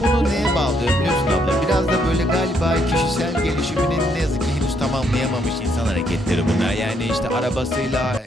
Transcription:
0.04 C#2 B4 G#5, kick, closed hi-hat, shaker
0.25 C#4 F4 G#4, cross-stick, closed hi-hat, shaker
0.36 C#2, closed hi-hat
0.45 C#4 F4 G#4 F5 B5, kick, closed hi-hat, shaker
0.58 C#4 F4 A#4
0.67 C#4 F4 G#4, closed hi-hat, shaker
0.78 closed hi-hat
0.87 F#2 C#5 A#5, kick, closed hi-hat, shaker
0.99 C#4 F#4 G#4
1.08 C#2 C#4 F#4 G#4 B4 G#5, cross-stick, closed hi-hat, shaker
1.20 closed hi-hat
1.27 F#4 D#5, kick, closed hi-hat, shaker
1.31 C#4 F#4 G#4
1.48 E4 C#5, cross-stick, closed hi-hat, shaker
1.52 C#4 F#4 G#4
1.61 closed hi-hat
1.69 B1 D#4 B4, kick, closed hi-hat, shaker
1.88 F#4 D#5
1.92 B3 D#4 F#4, cross-stick, closed hi-hat, shaker
2.03 B1, closed hi-hat
2.13 B3 D#4 F#4, kick, closed hi-hat, shaker
2.23 B3 D#4 G#4
2.29 G#4 E5
2.33 B3 D#4 F#4, closed hi-hat, shaker
2.45 closed hi-hat
2.55 E2, kick, closed hi-hat, shaker
2.65 B3 E4 G#4
2.71 B1 G#4 E5
2.76 B3 E4 G#4, cross-stick, closed hi-hat, shaker
2.87 closed hi-hat
2.92 B3 E4 G#4 B4 G#5, kick
2.96 closed hi-hat, shaker
3.16 B3 E4 G#4, cross-stick, closed hi-hat, shaker
3.27 closed hi-hat
3.35 C#2 G#4 F5, kick, closed hi-hat, shaker
3.48 cross-stick
3.57 C#4 F4 G#4, cross-stick, closed hi-hat
3.68 C#2, closed hi-hat
3.77 C#4 F4 G#4 C#5, kick, closed hi-hat, shaker
3.89 C#4 F4 B4
3.97 C#4 F4 F#4 B4 D#5, closed hi-hat, shaker
4.10 closed hi-hat
4.20 G#1, kick, closed hi-hat, shaker
4.30 B3 D#4 G#4
4.40 D#2 B3 D#4 G#4, cross-stick, closed hi-hat, shaker
4.51 closed hi-hat
4.60 A#1 B3 D#4 G#4, kick, closed hi-hat, shaker
4.82 G#1 B3 D#4 G#4, cross-stick, closed hi-hat, shaker
4.93 closed hi-hat
5.02 G#1, kick, crash, shaker
5.13 B3 D#4 G#4, cross-stick, shaker
5.23 G#1 B3 D#4 G#4, closed hi-hat, shaker
5.34 closed hi-hat, shaker
5.44 B3 D#4 G#4, kick, closed hi-hat, shaker
5.56 shaker
5.65 D#2 B3 D#4 G#4, closed hi-hat, shaker
5.75 closed hi-hat
5.85 kick, cross-stick, closed hi-hat, shaker
5.95 B3 D#4 B4, shaker
6.06 G#1, cross-stick, closed hi-hat, shaker
6.17 closed hi-hat, shaker
6.26 G#1 B3 D#4 F#4, kick, snare, shaker
6.37 B3 D#4 G#4
6.47 B3 D#4 G#4, snare, shaker
6.58 snare
6.68 G#1, kick, closed hi-hat, shaker
6.77 B3 D#4 G#4
6.89 cross-stick, closed hi-hat, shaker
6.99 G#1 B3 D#4 G#4, closed hi-hat
7.09 B3 D#4 G#4 C#5, kick, closed hi-hat, shaker
7.20 G#2
7.30 B3 D#4 G#4 B4, closed hi-hat, shaker
7.41 closed hi-hat
7.50 D#2, kick, closed hi-hat, shaker
7.62 B3 D#4 G#4
7.71 B3 D#4 G#4 D#5, cross-stick, closed hi-hat, shaker
7.82 G#1, closed hi-hat
7.92 B3 D#4 G#4 D#5, kick, closed hi-hat, shaker
8.04 G#1
8.12 B3 D#4 B4 C#5, closed hi-hat, shaker

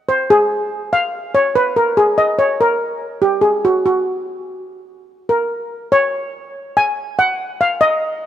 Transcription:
0.09 C5
0.30 G#4
0.93 F5
1.35 C#5
1.56 B4
1.76 A#4
1.97 G#4
2.18 D#5
2.39 C#5
2.61 A#4
3.22 G4
3.41 G#4
3.65 F#4
3.86 F#4
5.29 A#4
5.92 C#5
6.77 G#5
7.19 F#5
7.61 F5
7.81 D#5

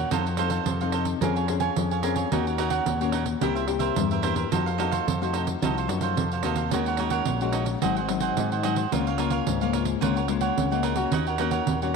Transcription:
Already playing: A#4
0.11 F2 F3 C4 D#4 A4 C5 F5, pandeiro
0.26 A4 C5 F5, pandeiro
0.37 C4 D#4 A4 C5 F5, pandeiro
0.50 A4 C5 F5, pandeiro
0.66 F2 C3, pandeiro
0.81 C4 D#4 A4 C5 F5, pandeiro
0.92 D#4 A4 C5 F5, pandeiro
1.05 muted cavaquinho stroke, pandeiro
1.21 F2 F3 C4 C#4 G#4 A#4 C#5 F5 G#5, pandeiro
1.36 C#5 F5 G#5, pandeiro
1.48 C4 C#4 G#4, muted cavaquinho stroke, pandeiro
1.60 C#5 F5 G#5, pandeiro
1.76 F2 F3, pandeiro
1.91 C#5 F5 G#5, pandeiro
2.03 C4 C#4 G#4 A#4 C#5 F5 G#5, pandeiro
2.16 C#5 F5 G#5, pandeiro
2.31 D#2 D#3 A#3 C#4 D#4 F#4 A#4 C#5 F#5, pandeiro
2.47 A#4 C#5 F#5, pandeiro
2.58 A#3 C#4 D#4 F#4 A#4 C#5 F#5, pandeiro
2.70 A#4 C#5 F#5, pandeiro
2.86 D#2 A#2, pandeiro
3.01 A#3 C#4 F#4 A#4 C#5 F#5, pandeiro
3.12 D#4 A#4 C#5 F#5, pandeiro
3.25 muted cavaquinho stroke, pandeiro
3.41 C2 C3 A#3 E4 G4 A#4 C5 E5, pandeiro
3.55 A#4 C5 E5, pandeiro
3.67 A#3 E4 G4, muted cavaquinho stroke, pandeiro
3.79 A#4 C5 E5, pandeiro
3.96 E2 G2, pandeiro
4.11 A#4 C5 E5, pandeiro
4.22 A#3 E4 G4 A#4 C5 E5, pandeiro
4.35 A#4 C5 E5, pandeiro
4.52 F2 F3 A3 D#4 F#4 A4 C5 F5, pandeiro
4.66 A4 C5 F5, pandeiro
4.78 A3 D#4 F#4 A4 C5 F5, pandeiro
4.91 A4 C5 F5, pandeiro
5.06 F2 C3, pandeiro
5.21 A3 D#4 F#4 A4 C5 F5, pandeiro
5.33 D#4 A4 C5 F5, pandeiro
5.47 muted cavaquinho stroke, pandeiro
5.62 C2 F3 A3 D#4 F#4 A4 C5 F5, pandeiro
5.77 A4 C5 F5, pandeiro
5.88 F#2 A3 D#4 F#4, muted cavaquinho stroke, pandeiro
6.01 A4 C5 F5, pandeiro
6.16 F2 C3, pandeiro
6.32 A4 C5 F5, pandeiro
6.42 D#2 A3 D#4 F#4 A4 C5 F5, pandeiro
6.56 A4 C5 F5, pandeiro
6.71 D#2 D#3 G#3 C#4 D#4 F#4 A#4 C#5 F#5, pandeiro
6.86 A#4 C#5 F#5, pandeiro
6.97 G#3 C#4 D#4 F#4 A#4 C#5 F#5, pandeiro
7.10 A#4 C#5 F#5, pandeiro
7.25 A#1 A#2, pandeiro
7.41 G#3 C#4 F#4 A#4 C#5 F#5, pandeiro
7.53 D#4 A#4 C#5 F#5, pandeiro
7.65 muted cavaquinho stroke, pandeiro
7.81 G#1 G#2 F#3 C4 D#4 F#4 G#4 C5 F#5, pandeiro
7.97 G#4 C5 F#5, pandeiro
8.08 F#3 C4 D#4, muted cavaquinho stroke, pandeiro
8.20 G#4 C5 F#5, pandeiro
8.37 G#2 D#3, pandeiro
8.52 G#4 C5 F#5, pandeiro
8.63 F#3 C4 D#4 F#4 G#4 C5 F#5, pandeiro
8.76 G#4 C5 F#5, pandeiro
8.92 C#2 C#3 G#3 A#3 F4 A#4 C#5 F5, pandeiro
9.07 A#4 C#5 F5, pandeiro
9.18 G#3 A#3 F4 A#4 C#5 F5, pandeiro
9.30 A#4 C#5 F5, pandeiro
9.47 C#2 G#2, pandeiro
9.61 G#3 A#3 F4 A#4 C#5 F5, pandeiro
9.73 F4 A#4 C#5 F5, pandeiro
9.85 muted cavaquinho stroke, pandeiro
10.01 C#2 C#3 G#3 A#3 F4 A#4 C#5 F#5, pandeiro
10.16 A#4 C#5 F#5, pandeiro
10.28 G#3 A#3 F4, muted cavaquinho stroke, pandeiro
10.41 A#4 C#5 F#5, pandeiro
10.57 C#2 C#3, pandeiro
10.71 G#3 A#3 F4 A#4 C#5 F#5, pandeiro
10.83 F4 A#4 C#5 F#5, pandeiro
10.96 A#3 C#4 F#4 A#4 C#5 F#5, pandeiro
11.12 D#2 D#3 D#4 A#4 C#5 F#5, pandeiro
11.27 A#4 C#5 F#5, pandeiro
11.38 A#3 C#4 D#4 F#4 A#4 C#5 F#5, pandeiro
11.51 A#4 C#5 F#5, pandeiro
11.67 D#2 A#2, pandeiro
11.82 A#3 C#4 F#4 A#4 C#5 F#5, pandeiro

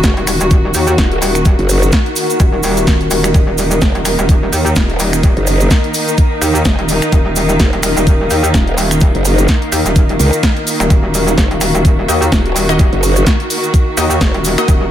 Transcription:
Already playing: D#3 A#3 D#4 F#4 A#4 F#5
0.03 F#1, kick, snare, closed hi-hat, cabasa
0.17 D#1, closed hi-hat
0.27 D#1, finger snap, open hi-hat, cabasa
0.41 D#1, closed hi-hat, cabasa
0.51 kick, closed hi-hat, cabasa
0.74 D#2, open hi-hat, cabasa
0.87 closed hi-hat, cabasa
0.98 D#1, kick, snare, closed hi-hat, cabasa
1.12 closed hi-hat
1.22 D#1, open hi-hat, cabasa
1.35 finger snap, closed hi-hat, cabasa
1.45 kick, closed hi-hat, cabasa
1.59 F#1, closed hi-hat
1.69 open hi-hat, cabasa
1.82 closed hi-hat, cabasa
1.92 kick, snare, closed hi-hat, cabasa
2.06 closed hi-hat
2.16 open hi-hat, cabasa
2.30 closed hi-hat, cabasa
2.40 D#1, kick, closed hi-hat, cabasa
2.63 D#1, open hi-hat, cabasa
2.77 closed hi-hat, cabasa
2.87 kick, snare, closed hi-hat, cabasa
3.01 closed hi-hat
3.11 D#1, open hi-hat, cabasa
3.24 finger snap, closed hi-hat, cabasa
3.34 D#1 D#4, kick, closed hi-hat, cabasa
3.58 open hi-hat, cabasa
3.71 closed hi-hat, cabasa
3.81 F#1, kick, snare, closed hi-hat, cabasa
3.95 D#1, closed hi-hat
4.05 D#1, finger snap, open hi-hat, cabasa
4.19 D#1, closed hi-hat, cabasa
4.29 kick, closed hi-hat, cabasa
4.52 D#2, open hi-hat, cabasa
4.66 closed hi-hat, cabasa
4.76 D#1, kick, snare, closed hi-hat, cabasa
4.82 F5
4.90 closed hi-hat
4.99 D#1, open hi-hat, cabasa
5.13 finger snap, closed hi-hat, cabasa
5.23 kick, closed hi-hat, cabasa
5.37 F#1, closed hi-hat
5.47 open hi-hat, cabasa
5.60 closed hi-hat, cabasa
5.70 kick, snare, closed hi-hat, cabasa
5.84 closed hi-hat
5.94 open hi-hat, cabasa
6.08 closed hi-hat, cabasa
6.17 kick, closed hi-hat, cabasa
6.41 D#2, open hi-hat, cabasa
6.55 closed hi-hat, cabasa
6.65 F#1, kick, snare, closed hi-hat, cabasa
6.79 D#1, closed hi-hat
6.89 open hi-hat, cabasa
7.02 finger snap, closed hi-hat, cabasa
7.12 D#1, kick, closed hi-hat, cabasa
7.36 open hi-hat, cabasa
7.49 closed hi-hat, cabasa
7.60 F#1, kick, snare, closed hi-hat, cabasa
7.73 D#1, closed hi-hat
7.83 D#1, finger snap, open hi-hat, cabasa
7.97 D#1, closed hi-hat, cabasa
8.07 kick, closed hi-hat, cabasa
8.30 D#2, open hi-hat, cabasa
8.44 closed hi-hat, cabasa
8.54 D#1, kick, snare, closed hi-hat, cabasa
8.67 closed hi-hat
8.78 D#1, open hi-hat, cabasa
8.91 finger snap, closed hi-hat, cabasa
9.00 kick, closed hi-hat, cabasa
9.15 F#1, closed hi-hat
9.25 open hi-hat, cabasa
9.38 closed hi-hat, cabasa
9.48 kick, snare, closed hi-hat, cabasa
9.62 closed hi-hat
9.72 D#2, open hi-hat, cabasa
9.86 D#1, closed hi-hat, cabasa
9.96 kick, closed hi-hat, cabasa
10.09 closed hi-hat
10.19 C#2, open hi-hat, cabasa
10.33 closed hi-hat, cabasa
10.43 kick, snare, closed hi-hat, cabasa
10.57 closed hi-hat
10.67 open hi-hat, cabasa
10.80 D#1, finger snap, closed hi-hat, cabasa
10.90 D#1 F#4, kick, closed hi-hat, cabasa
11.14 open hi-hat, cabasa
11.27 closed hi-hat, cabasa
11.38 F#1, kick, snare, closed hi-hat, cabasa
11.51 D#1, closed hi-hat
11.61 D#1, finger snap, open hi-hat, cabasa
11.75 D#1, closed hi-hat, cabasa
11.85 kick, closed hi-hat, cabasa
12.08 D#2 A#3 D#4 F#4 D#5, open hi-hat, cabasa
12.22 closed hi-hat, cabasa
12.32 D#1, kick, snare, closed hi-hat, cabasa
12.37 F#5
12.46 closed hi-hat
12.56 D#1, open hi-hat, cabasa
12.69 A#3 D#4 F#4 D#5, finger snap, closed hi-hat, cabasa
12.79 kick, closed hi-hat, cabasa
12.93 F#1, closed hi-hat
13.03 open hi-hat, cabasa
13.16 closed hi-hat, cabasa
13.27 kick, snare, closed hi-hat, cabasa
13.40 closed hi-hat
13.50 open hi-hat, cabasa
13.64 closed hi-hat, cabasa
13.74 kick, closed hi-hat, cabasa
13.97 D#2 A#3 D#4 F#4 D#5, open hi-hat, cabasa
14.10 closed hi-hat, cabasa
14.21 F#1, kick, snare, closed hi-hat, cabasa
14.34 D#1, closed hi-hat
14.44 open hi-hat, cabasa
14.58 A#3 D#4 F#4 D#5, finger snap, closed hi-hat, cabasa
14.68 D#1, kick, closed hi-hat, cabasa

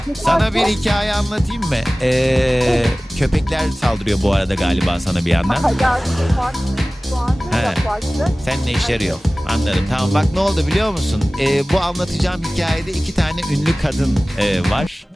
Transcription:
0.03 closed hi-hat, tambourine
0.15 F1, open hi-hat, tambourine
0.27 F1, closed hi-hat, tambourine
0.39 F1, kick, closed hi-hat, tambourine
0.52 closed hi-hat, tambourine
0.64 F1, clap, open hi-hat, tambourine, high woodblock
0.76 closed hi-hat, tambourine
0.88 F1, kick, clap, closed hi-hat, tambourine
1.01 closed hi-hat, tambourine
1.13 C2, open hi-hat, tambourine
1.26 closed hi-hat, tambourine
1.38 F1, kick, closed hi-hat, tambourine
1.50 tambourine, high woodblock
1.62 F1, open hi-hat, tambourine, high woodblock
1.75 closed hi-hat, tambourine
1.87 A1, kick, clap, closed hi-hat, tambourine
1.99 closed hi-hat, tambourine
2.12 A1, open hi-hat, tambourine
2.24 A1, closed hi-hat, tambourine
2.36 F1, kick, closed hi-hat, tambourine
2.48 clap, closed hi-hat, tambourine
2.61 F1, open hi-hat, tambourine, high woodblock
2.73 closed hi-hat, tambourine
2.85 F1, kick, clap, closed hi-hat, tambourine
2.98 closed hi-hat, tambourine
3.10 F1, open hi-hat, tambourine
3.22 closed hi-hat, tambourine
3.34 C2, kick, closed hi-hat, tambourine
3.47 tambourine, high woodblock
3.59 C2, open hi-hat, tambourine, high woodblock
3.71 closed hi-hat, tambourine
3.83 C2, kick, clap, closed hi-hat, tambourine
3.96 closed hi-hat, tambourine
4.08 C2, open hi-hat, tambourine
4.21 C2, closed hi-hat, tambourine
4.33 C2, kick, closed hi-hat, tambourine
4.45 closed hi-hat, tambourine
4.57 C2, clap, open hi-hat, tambourine, high woodblock
4.70 closed hi-hat, tambourine
4.82 C2, kick, clap, closed hi-hat, tambourine
4.94 closed hi-hat, tambourine
5.07 G1, open hi-hat, tambourine
5.19 closed hi-hat, tambourine
5.31 C2, kick, closed hi-hat, tambourine
5.43 closed hi-hat, tambourine, high woodblock
5.56 C2, open hi-hat, tambourine, high woodblock
5.68 closed hi-hat, tambourine
5.80 E2, kick, clap, closed hi-hat
5.93 closed hi-hat, tambourine
6.05 E2, open hi-hat, tambourine
6.17 E2, closed hi-hat, tambourine
6.30 C2, kick, closed hi-hat, tambourine
6.42 clap, open hi-hat, tambourine
6.54 C2, open hi-hat, tambourine, high woodblock
6.67 closed hi-hat, tambourine
6.79 C2, kick, clap, closed hi-hat, tambourine
6.91 closed hi-hat, tambourine
7.03 C2, open hi-hat, tambourine
7.16 closed hi-hat, tambourine
7.28 D2, kick, closed hi-hat, ride, tambourine
7.40 tambourine, high woodblock
7.52 D2, open hi-hat, ride, tambourine, high woodblock
7.65 closed hi-hat, tambourine
7.77 D2, kick, clap, closed hi-hat, ride, tambourine
7.89 closed hi-hat, tambourine
8.02 D2, open hi-hat, ride, tambourine
8.14 D2, closed hi-hat, tambourine
8.26 D2, kick, closed hi-hat, ride, tambourine
8.39 closed hi-hat, tambourine
8.51 D2, clap, open hi-hat, ride, tambourine, high woodblock
8.63 closed hi-hat, tambourine
8.75 D2, kick, clap, closed hi-hat, ride, tambourine
8.88 closed hi-hat, tambourine
9.00 A1, open hi-hat, ride, tambourine
9.12 closed hi-hat, tambourine
9.25 D2, kick, closed hi-hat, ride, tambourine
9.37 tambourine, high woodblock
9.49 D2, open hi-hat, ride, tambourine, high woodblock
9.62 closed hi-hat, tambourine
9.74 G2, kick, clap, closed hi-hat, ride, tambourine
9.86 closed hi-hat, tambourine
9.98 G2, open hi-hat, ride, tambourine
10.11 G2, closed hi-hat, tambourine
10.23 D2, kick, closed hi-hat, ride, tambourine
10.35 clap, closed hi-hat, tambourine
10.48 D2, open hi-hat, ride, tambourine, high woodblock
10.60 closed hi-hat, tambourine
10.72 D2, kick, clap, closed hi-hat, ride, tambourine
10.85 closed hi-hat, tambourine
10.97 D2, open hi-hat, ride, tambourine
11.09 closed hi-hat, tambourine
11.21 G1, kick, closed hi-hat, ride, tambourine
11.34 tambourine, high woodblock
11.46 G1, open hi-hat, ride, tambourine, high woodblock
11.58 closed hi-hat, tambourine
11.70 G1, kick, clap, closed hi-hat, ride, tambourine
11.83 closed hi-hat, tambourine
11.95 G1, open hi-hat, ride, tambourine
12.07 G1, closed hi-hat, tambourine
12.20 G1, kick, closed hi-hat, ride, tambourine
12.32 closed hi-hat, tambourine
12.44 G1, clap, open hi-hat, ride, tambourine, high woodblock
12.57 closed hi-hat, tambourine
12.69 G1, kick, clap, closed hi-hat, ride, tambourine
12.81 closed hi-hat, tambourine
12.93 D2, open hi-hat, ride, tambourine
13.06 closed hi-hat, tambourine
13.18 G1, kick, closed hi-hat, ride, tambourine
13.30 closed hi-hat, tambourine, high woodblock
13.43 G1, open hi-hat, ride, tambourine, high woodblock
13.55 closed hi-hat, tambourine
13.67 C2, kick, clap, closed hi-hat, ride, tambourine
13.80 closed hi-hat, tambourine
13.92 C2, open hi-hat, ride, tambourine
14.04 C2, closed hi-hat, tambourine
14.16 G1, kick, closed hi-hat, ride, tambourine
14.29 clap, open hi-hat, tambourine
14.41 G1, open hi-hat, ride, tambourine, high woodblock
14.53 closed hi-hat, tambourine
14.66 G1, kick, clap, closed hi-hat, ride, tambourine
14.78 closed hi-hat, high tom, tambourine

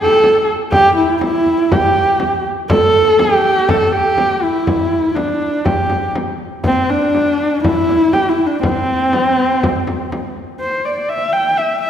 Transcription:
0.00 A4
0.11 frame drum
0.24 frame drum
0.72 G4, frame drum
0.97 E4
1.09 frame drum
1.21 E4, frame drum
1.46 frame drum
1.72 G4, frame drum
2.08 frame drum
2.20 frame drum
2.70 A4, frame drum
3.07 frame drum
3.19 G4, frame drum
3.43 frame drum
3.69 A4, frame drum
3.86 A4
3.92 G4
4.06 frame drum
4.18 frame drum
4.42 E4
4.67 frame drum
5.15 D4, frame drum
5.42 frame drum
5.65 G4, frame drum
5.90 frame drum
6.03 frame drum
6.15 frame drum
6.64 C4, frame drum
6.90 D4
7.03 frame drum
7.15 frame drum
7.40 frame drum
7.64 E4, frame drum
7.89 frame drum
8.02 frame drum
8.13 G4, frame drum
8.29 E4
8.46 D4
8.62 C4, frame drum
9.00 frame drum
9.13 frame drum
9.38 frame drum
9.63 frame drum
9.87 frame drum
10.00 frame drum
10.12 frame drum
10.60 C5
10.85 D5
11.09 E5
11.33 G5
11.57 E5
11.82 E5

